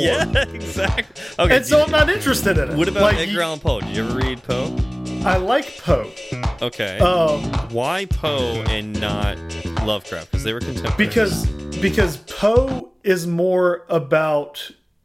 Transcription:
0.05 E2, open hi-hat, cabasa
0.20 A1, closed hi-hat, cabasa
0.33 E2, kick, closed hi-hat, cabasa
0.48 closed hi-hat
0.60 open hi-hat, cabasa
0.75 E2, closed hi-hat, cabasa
0.88 kick, clap, closed hi-hat, cabasa
1.03 closed hi-hat
1.15 open hi-hat, cabasa
1.31 closed hi-hat, cabasa
1.44 C#3, kick, closed hi-hat, cabasa
1.58 closed hi-hat
1.71 E2, open hi-hat, cabasa
1.87 E2, closed hi-hat, cabasa
1.99 kick, clap, closed hi-hat, cabasa
2.15 G#2, closed hi-hat
2.28 D2, open hi-hat, cabasa
2.42 A1, closed hi-hat, cabasa
2.55 D2, kick, closed hi-hat, cabasa
2.71 closed hi-hat
2.83 open hi-hat, cabasa
2.98 D2, closed hi-hat, cabasa
3.11 kick, clap, closed hi-hat, cabasa
3.26 closed hi-hat
3.39 open hi-hat, cabasa
3.53 closed hi-hat, cabasa
3.67 muted slap bass stroke, kick, closed hi-hat, cabasa
3.81 A1, clap, open hi-hat
3.94 A1, open hi-hat, cabasa
4.09 A1, closed hi-hat, cabasa
4.22 kick, clap, closed hi-hat, cabasa
4.37 closed hi-hat
4.50 B1, open hi-hat, cabasa
4.65 B1, closed hi-hat, cabasa
4.77 B1, kick, closed hi-hat, cabasa
4.92 closed hi-hat
5.05 open hi-hat, cabasa
5.21 B1, closed hi-hat, cabasa
5.32 kick, clap, closed hi-hat, cabasa
5.48 closed hi-hat
5.62 open hi-hat, cabasa
5.76 closed hi-hat, cabasa
5.89 G#2, kick, closed hi-hat, cabasa
6.04 open hi-hat
6.16 open hi-hat, cabasa
6.31 B2, closed hi-hat, cabasa
6.44 kick, clap, closed hi-hat, cabasa
6.59 closed hi-hat
6.73 open hi-hat, cabasa
6.87 closed hi-hat, cabasa
6.99 A1, kick, closed hi-hat, cabasa
7.14 closed hi-hat
7.27 open hi-hat, cabasa
7.42 A1, closed hi-hat, cabasa
7.54 kick, clap, closed hi-hat, cabasa
7.70 closed hi-hat
7.83 open hi-hat, cabasa
7.98 closed hi-hat, cabasa
8.11 muted slap bass stroke, kick, closed hi-hat, cabasa
8.26 A2, clap, open hi-hat
8.38 E2, open hi-hat, cabasa
8.53 A2, closed hi-hat, cabasa
8.67 kick, clap, closed hi-hat, cabasa
8.81 closed hi-hat
8.94 E2, open hi-hat, cabasa
9.09 A1, closed hi-hat, cabasa
9.22 kick, closed hi-hat, cabasa
9.37 closed hi-hat
9.49 open hi-hat, cabasa
9.65 E2, closed hi-hat, cabasa
9.78 kick, clap, closed hi-hat, cabasa
9.92 closed hi-hat
10.05 open hi-hat, cabasa
10.19 closed hi-hat, cabasa
10.33 C#3, kick, closed hi-hat, cabasa
10.48 closed hi-hat
10.61 E2, open hi-hat, cabasa
10.76 E2, closed hi-hat, cabasa
10.88 kick, clap, closed hi-hat, cabasa
11.03 G#2, closed hi-hat
11.16 D2, open hi-hat, cabasa
11.31 A1, closed hi-hat, cabasa
11.44 D2, kick, closed hi-hat, cabasa
11.59 closed hi-hat
11.72 open hi-hat, cabasa
11.87 D2, closed hi-hat, cabasa
12.00 kick, clap, closed hi-hat, cabasa
12.14 closed hi-hat
12.28 open hi-hat, cabasa
12.42 closed hi-hat, cabasa
12.56 muted slap bass stroke, kick, closed hi-hat, cabasa
12.69 A1, clap, open hi-hat

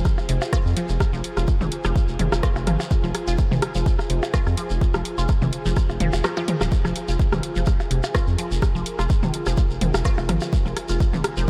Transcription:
Already playing: F4 G#4 C5 G#5
0.05 kick, cross-stick, shekere
0.18 percussion blips, shekere
0.29 F1 C3, open hi-hat
0.42 percussion blips, shekere
0.53 F4, kick, cross-stick, claves, shekere
0.66 F2, shekere
0.77 F3, open hi-hat
0.89 F1, shekere
1.00 kick, cross-stick, shekere
1.13 F1 F3, shekere
1.24 open hi-hat
1.37 F1 F4, cross-stick, shekere
1.47 kick, shekere
1.61 F1 C3, mid tom, shekere
1.72 open hi-hat
1.84 F1 F3, cross-stick, claves, shekere
1.96 kick, shekere
2.08 F1, shekere
2.19 F1 C3, open hi-hat, mid tom
2.32 F1, cross-stick, percussion blips, shekere
2.43 F4, kick, cross-stick, shekere
2.56 F1, percussion blips, shekere
2.67 G#1 F3, cross-stick, open hi-hat, mid tom
2.80 percussion blips, shekere
2.91 kick, shekere
3.04 F1 F3, shekere
3.15 cross-stick, open hi-hat, claves
3.28 F1 F4, shekere
3.38 kick, shekere
3.51 F1 C3, mid tom, shekere
3.62 cross-stick, open hi-hat
3.75 F1 F3, shekere
3.86 kick, shekere
3.99 cross-stick, percussion blips, shekere
4.10 F1 C3, open hi-hat
4.23 percussion blips, shekere
4.34 F4, kick, cross-stick, shekere
4.47 F2, cross-stick, claves, shekere
4.57 F3, open hi-hat
4.70 F1, shekere
4.81 kick, shekere
4.94 F1 F3, cross-stick, shekere
5.05 open hi-hat
5.18 F1 F4, shekere
5.29 kick, cross-stick, shekere
5.42 F1 C3, mid tom, shekere
5.53 open hi-hat
5.66 F1 F3, shekere
5.77 kick, cross-stick, claves, shekere
5.89 F1, percussion blips, shekere
6.00 F1 F3, open hi-hat, mid tom
6.13 F1, percussion blips, shekere
6.24 F3, cross-stick, shekere
6.36 F3, percussion blips, shekere
6.48 F3, open hi-hat, mid tom
6.61 D#1 F3, cross-stick, percussion blips, shekere
6.72 kick, shekere
6.85 F1 F3, cross-stick, claves, shekere
6.96 open hi-hat
7.08 F1 F4, shekere
7.19 kick, shekere
7.32 F1 C3, cross-stick, mid tom, shekere
7.43 open hi-hat
7.56 F1 F3, shekere
7.66 kick, cross-stick, shekere
7.80 percussion blips, shekere
7.91 F1 C3, open hi-hat
8.03 percussion blips, shekere
8.15 F4 A#4, kick, cross-stick, claves, shekere
8.27 F2, shekere
8.38 F3, open hi-hat
8.51 F1, shekere
8.62 kick, cross-stick, shekere
8.75 F1 F3, shekere
8.86 open hi-hat
8.99 F1 F4, cross-stick, shekere
9.10 kick, shekere
9.23 F1 C3, mid tom, shekere
9.34 open hi-hat
9.46 F1 F3, cross-stick, claves, shekere
9.57 kick, shekere
9.70 F1, shekere
9.81 F1 C3, open hi-hat, mid tom
9.94 F1, cross-stick, percussion blips, shekere
10.05 F4, kick, cross-stick, shekere
10.18 F1, percussion blips, shekere
10.29 G#1 F3, cross-stick, open hi-hat, mid tom
10.41 percussion blips, shekere
10.53 kick, shekere
10.66 F1 F3, shekere
10.77 cross-stick, open hi-hat, claves
10.89 F1 F4, shekere
11.00 kick, shekere
11.13 F1 C3, mid tom, shekere
11.24 cross-stick, open hi-hat
11.37 F1 F3, shekere

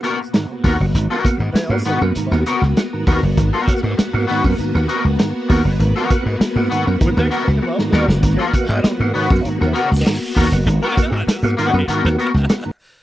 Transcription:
Already playing: A#3 B3 F#4
0.03 B3 F#4 A#4, closed hi-hat
0.20 muted clean electric guitar stroke
0.33 G#2 D#3, muted clean electric guitar stroke, snare, closed hi-hat
0.64 D#2 A#3 B3 F#4 A#4, kick, open hi-hat
0.80 F#1 B3 F#4, muted clean electric guitar stroke
0.94 G#1 G#2 D#3, muted clean electric guitar stroke, closed hi-hat
1.10 B3 F#4 A#4, snare
1.25 A#3 B3 F#4, muted slap bass stroke, muted clean electric guitar stroke, kick, closed hi-hat
1.40 G#2, muted clean electric guitar stroke
1.54 muted slap bass stroke, muted clean electric guitar stroke, snare, closed hi-hat
1.70 G#2 A#3 B3 F#4, muted clean electric guitar stroke
1.85 G#2 D#3 B3 F#4 B4, closed hi-hat
2.01 F#2 A#3 B3 F#4, muted clean electric guitar stroke
2.15 G#2 D#3, muted slap bass stroke, closed hi-hat
2.31 D#2 A#3 B3 F#4, muted clean electric guitar stroke, snare
2.46 B3 F#4 A#4, closed hi-hat
2.62 C#2, muted clean electric guitar stroke, snare
2.77 B3 F#4, muted clean electric guitar stroke, snare, closed hi-hat
2.93 G#2 D#3
3.07 D#2 A#3 B3 F#4 A#4, kick, open hi-hat
3.23 F#1, muted clean electric guitar stroke
3.37 G#1 G#2 D#3, muted clean electric guitar stroke, kick, closed hi-hat
3.53 B3 F#4 A#4, snare
3.67 A#3 B3 F#4, muted clean electric guitar stroke, muted slap bass stroke, kick, closed hi-hat
3.83 G#2, muted clean electric guitar stroke
3.97 muted clean electric guitar stroke, muted slap bass stroke, snare, closed hi-hat
4.13 G#2 A#3 B3 F#4, muted clean electric guitar stroke
4.27 G#2 D#3 B3 F#4 B4, open hi-hat
4.43 F#2 A#3 B3 F#4, muted clean electric guitar stroke, kick
4.58 G#2 D#3, muted slap bass stroke, closed hi-hat
4.75 D#2 A#3 B3 F#4, muted clean electric guitar stroke, snare
4.88 B3 F#4 A#4, closed hi-hat
5.05 C#2, muted clean electric guitar stroke
5.19 G#2 D#3, muted clean electric guitar stroke, snare, closed hi-hat
5.48 D#2 A#3 B3 F#4 A#4, kick, open hi-hat
5.65 F#1 B3 F#4, muted clean electric guitar stroke
5.79 G#1 G#2 D#3, muted clean electric guitar stroke, closed hi-hat
5.96 B3 F#4 A#4, snare
6.10 A#3 B3 F#4, muted slap bass stroke, kick, closed hi-hat
6.26 G#2, muted clean electric guitar stroke
6.39 muted clean electric guitar stroke, muted slap bass stroke, snare, closed hi-hat
6.56 G#2 A#3 B3 F#4, muted clean electric guitar stroke
6.70 G#2 D#3 B3 F#4 B4, closed hi-hat
6.86 F#2 A#3 B3 F#4, muted clean electric guitar stroke
7.01 G#2 D#3, muted slap bass stroke, kick, closed hi-hat
7.17 D#2 A#3 B3 F#4, muted clean electric guitar stroke, snare
7.31 B3 F#4 A#4, closed hi-hat
7.48 C#2, muted clean electric guitar stroke, snare
7.62 B3 F#4, muted clean electric guitar stroke
7.79 G#2 D#3, snare
7.92 D#2 A#3 B3 F#4 A#4, snare
8.08 F#1, muted clean electric guitar stroke, snare
8.23 G#1 G#2 D#3, muted clean electric guitar stroke, kick, closed hi-hat
8.39 B3 F#4 A#4, snare
8.53 A#3 B3 F#4, muted clean electric guitar stroke, muted slap bass stroke, kick, closed hi-hat
8.69 G#2, muted clean electric guitar stroke
8.84 muted clean electric guitar stroke, muted slap bass stroke, snare, closed hi-hat
9.00 G#2 A#3 B3 F#4, muted clean electric guitar stroke
9.14 G#2 D#3 B3 F#4 B4, open hi-hat
9.29 F#2 A#3 B3 F#4, muted clean electric guitar stroke, kick
9.45 G#2 D#3, muted slap bass stroke, closed hi-hat
9.61 D#2 A#3 B3 F#4, muted clean electric guitar stroke, snare
9.73 B3 F#4 A#4, closed hi-hat
9.91 C#2, muted clean electric guitar stroke
10.05 G#2 D#3, muted clean electric guitar stroke, snare, closed hi-hat
10.35 D#2 A#3 B3 F#4 A#4, kick, open hi-hat
10.52 F#1 B3 F#4, muted clean electric guitar stroke
10.66 G#1 G#2 D#3, muted clean electric guitar stroke, closed hi-hat
10.83 B3 F#4 A#4, snare
10.97 A#3 B3 F#4, muted clean electric guitar stroke, muted slap bass stroke, kick, closed hi-hat
11.12 G#2, muted clean electric guitar stroke
11.27 muted slap bass stroke, muted clean electric guitar stroke, snare, closed hi-hat
11.43 G#2 A#3 B3 F#4, muted clean electric guitar stroke
11.57 G#2 D#3 B3 F#4 B4, closed hi-hat
11.73 F#2 A#3 B3 F#4, muted clean electric guitar stroke
11.88 G#2 D#3 B3 F#4 A#4, muted slap bass stroke, closed hi-hat
12.04 D#2 A#3 B3 F#4, muted clean electric guitar stroke, snare
12.18 B3 F#4 A#4, closed hi-hat
12.34 C#2, muted clean electric guitar stroke, snare
12.49 B3 F#4, muted clean electric guitar stroke, snare, closed hi-hat
12.65 G#2 D#3

